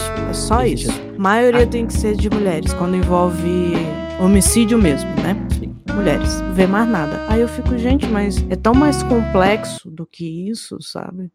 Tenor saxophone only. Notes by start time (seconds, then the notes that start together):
Already playing: A3
2.69 C#4
3.05 D#4
3.76 E4
4.48 G#4
4.84 E4
5.90 D#4
6.61 D#4
8.75 F#4
9.11 E4